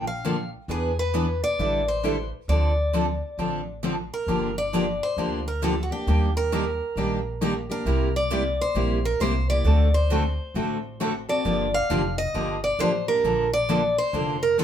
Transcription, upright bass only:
Already playing: A#1
0.68 E2
1.59 A1
2.48 D2
3.38 A1
4.27 G1
5.17 D2
6.07 D#2
6.96 A#1
7.85 C2
8.75 A#1
9.20 C2
9.64 D2
10.54 A1
11.44 G1
11.90 F1
12.34 G1
12.79 A1
13.24 A#1
14.13 F1

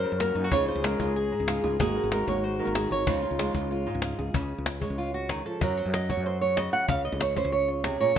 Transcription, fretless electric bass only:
0.12 F#2
0.35 F#2
0.51 C#2
0.75 C#2
1.00 C#2
1.40 C#2
1.64 C#2
1.79 G#1
2.04 G#1
2.27 G#1
2.67 G#1
2.91 G#1
3.07 C#2
3.31 C#2
3.54 C#2
3.95 C#2
4.19 C#2
4.34 C#2
4.58 C#2
4.90 C#2
5.61 F#2
5.86 F#2
6.17 F#2
6.88 C#2
7.12 C#2
7.44 C#2

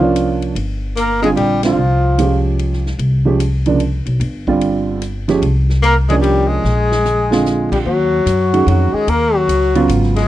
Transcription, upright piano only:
0.00 F3 A#3 C#4 D4
1.22 D3 G3 C4 F4
1.64 D3 G3 C4 F4
2.18 F3 G#3 C#4 G4
3.25 F3 G#3 C#4 G4
3.66 C#3 F3 A#3 D4
4.48 D3 G3 C4 F4
5.28 F3 G#3 C#4 G4
6.09 F3 A#3 C#4 D4
7.31 D3 G#3 C4 F4
8.53 D#3 G#3 C#4 F#4
9.75 C#3 F#3 B3 F4

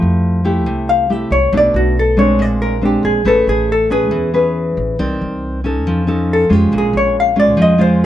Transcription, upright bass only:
0.02 F2
0.67 C2
1.31 C2
1.52 B1
1.74 B1
2.38 A#1
3.03 A#1
3.25 A1
3.47 A1
4.12 E2
4.77 A1
4.99 C2
5.21 C2
5.86 F2
6.50 F2
6.72 A#1
6.93 A#1
7.57 F2

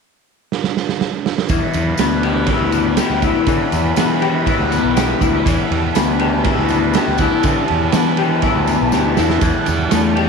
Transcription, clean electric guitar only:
1.50 E3
2.00 B3
2.24 G4
2.48 E4
2.73 B3
2.98 G4
3.23 E4
3.48 E3
3.97 B3
4.21 G4
4.46 E4
4.71 B3
4.95 G4
5.21 E4
5.45 E3
5.95 B3
6.20 G4
6.45 E4
6.70 B3
6.95 G4
7.20 E4
7.44 E3
7.94 B3
8.18 G4
8.43 E4
8.67 B3
8.93 G4
9.18 E4
9.42 E3
9.91 A3
10.16 G4

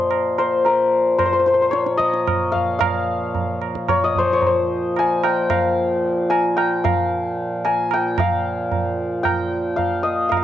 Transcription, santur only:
Already playing: C5 D#5
0.38 C5
0.66 A#4
1.18 C5
1.25 C5
1.33 C5
1.39 C5
1.47 C5
1.54 C5
1.62 C5
1.71 C#5
1.97 D#5
2.52 F5
2.79 F5
3.89 C#5
4.04 D#5
4.19 C5
4.33 C#5
4.47 C5
4.99 G#5
5.24 G5
5.50 F5
6.30 G#5
6.57 G5
6.84 F5
7.65 G#5
7.93 G5
8.19 F5
9.23 G5
9.76 F5
10.03 D#5
10.29 F5
10.37 F5

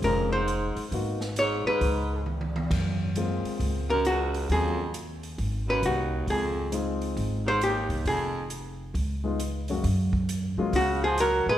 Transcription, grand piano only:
0.03 G#3 C4 C#4 F4
0.93 A#3 B3 D#4 F#4
3.16 G#3 A#3 C4 F4
4.50 F#3 A#3 C#4 F4
6.72 G#3 C4 D#4 F4
9.24 G#3 B3 D#4 F4
9.69 F#2 G#3 A#3 C#4 F#4
10.58 F#3 G#3 A#3 C#4 F4

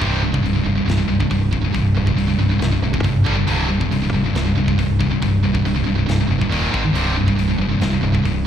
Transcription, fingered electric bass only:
0.02 C1
0.44 C1
0.65 F1
0.86 C1
1.08 C1
1.31 C1
1.75 C1
1.96 C1
2.16 C1
2.38 C1
2.59 C1
2.81 C1
3.04 F#1
3.26 G1
3.48 C1
3.91 C1
4.13 F1
4.35 C1
4.57 C1
4.79 C1
5.23 C1
5.43 C1
5.64 C1
5.87 C1
6.09 C1
6.30 F1
6.52 D#1
6.74 G#1
6.94 C1
7.37 C1
7.59 F1
7.82 C1
8.02 C1
8.26 C1

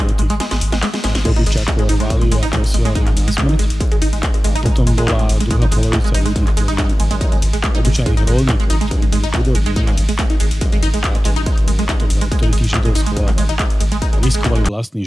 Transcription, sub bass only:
0.19 G#1
0.30 G#1
0.51 G#1
0.61 G#1
0.72 G#1
1.04 G#1
1.15 G#1
1.36 G#1
1.46 G#1
1.58 G#1
1.89 G#1
2.00 G#1
2.21 G#1
2.32 G#1
2.43 G#1
2.74 G#1
2.85 G#1
3.06 G#1
3.17 G#1
3.28 G#1
3.59 G#1
3.70 G#1
3.92 G#1
4.02 G#1
4.13 G#1
4.44 G#1
4.55 G#1
4.77 G#1
4.87 G#1
4.98 G#1
5.29 G#1
5.40 G#1
5.62 G#1
5.72 G#1
5.83 G#1
6.14 G#1
6.26 G#1
6.47 G#1
6.57 G#1
6.68 G#1
7.00 G#1
7.11 G#1
7.32 G#1
7.42 G#1
7.53 G#1
7.85 G#1
7.96 G#1
8.17 G#1
8.27 G#1
8.38 G#1
8.70 G#1
8.81 G#1
9.02 G#1
9.12 G#1
9.23 G#1
9.55 G#1
9.66 G#1
9.87 G#1
9.98 G#1
10.09 G#1
10.40 G#1
10.51 G#1
10.72 G#1
10.83 G#1
10.94 G#1
11.25 G#1
11.36 G#1
11.58 G#1
11.68 G#1
11.79 G#1
12.10 G#1
12.21 G#1
12.43 G#1
12.53 G#1
12.64 G#1
12.95 G#1
13.06 G#1
13.28 G#1
13.38 G#1
13.49 G#1
13.80 G#1
13.92 G#1
14.13 G#1
14.23 G#1
14.34 G#1
14.66 G#1

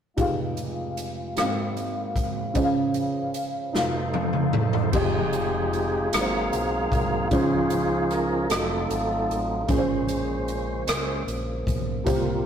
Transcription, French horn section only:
0.16 G#3 D#4 F4 F5
1.36 A#3 C4 F#4 G#4
2.55 C#4 C5
3.75 D#4 F#4 A4
4.94 G#3 D#4 F4 F5
6.14 F#3 A#3 C5
7.33 G#3 C#4
8.51 F#3 A3 D#4 F5
9.70 C#3 A#3 G#4 C5
12.06 C4 F4 G4

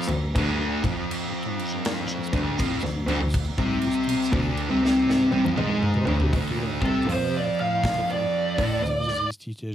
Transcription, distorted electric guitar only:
0.09 D2
0.36 D2 D3
0.84 F2 F3
2.33 D2 D3
2.59 F2 F3
2.83 D2
3.08 D2 D3
3.21 D2
3.58 C3 C4
4.32 D2 D3
4.69 C3 C4
4.84 C3 C4
5.32 C3 C4
5.45 F2 F3
5.57 G#2 G#3
6.06 D2 D3
6.33 D2 D3
6.82 C3 C4
7.07 F2 F3
8.59 A2 A3
8.82 D2

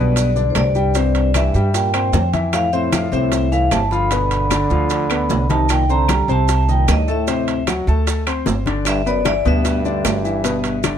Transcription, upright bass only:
Already playing: B1
0.55 C2
1.54 G2
2.13 F2
3.12 C2
3.71 G1
4.70 D2
5.29 C2
6.28 C2
6.88 D2
7.87 D2
8.47 G1
9.45 D2
10.05 G1

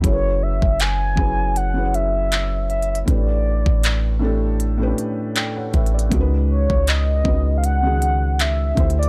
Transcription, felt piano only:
0.02 F#3 C#4 E4 G#4
0.06 A#4
0.13 B4
1.15 F#3 C#4 E4 G#4
1.20 B4
1.74 F#3 C#4 E4 G#4
1.79 B4
1.85 C#5
3.05 A2 A3 D4 G4
3.10 B4
4.19 A2 A3 D4 G4
4.24 A4
4.78 A2 A3 C#4 G4
4.83 B4
4.87 D4
5.36 D5 G5
5.56 C#5 F#5
5.74 B4 E5
5.94 A4 D5
6.09 C#3 G#3 D#4 F#4
6.14 A#4
6.20 B4
7.23 C#3 G#3 D#4 F#4
7.28 B4
7.82 C#3 D#3 G#3 F#4
7.86 G#4
8.75 D3 A3 E4 G4
8.80 C5

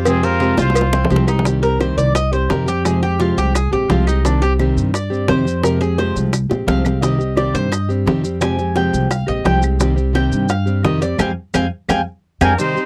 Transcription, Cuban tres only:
Already playing: F4
0.23 C4
0.58 F4
0.93 C4
1.28 D#4
1.63 A#4
1.81 C5
1.98 D5
2.15 D#5
2.33 C5
2.50 A#4
2.68 G4
2.85 G#4
3.03 G4
3.20 F4
3.38 G4
3.55 G#4
3.73 G4
3.90 F4
4.07 D#4
4.25 D4
4.42 G4
4.95 D5
5.29 C5
5.63 A#4
5.81 G#4
5.98 C5
6.68 F5
7.02 D#5
7.37 D5
7.55 C5
7.72 D#5
8.41 G#5
8.76 G5
9.11 F5
9.28 D#5
9.45 G5
10.15 G5
10.50 F5
10.84 D#5
11.02 D5
11.19 F5 G5 G#5
11.54 F5 G5 G#5
11.89 F5 G5 G#5
12.41 F5 G5 G#5
12.58 C4

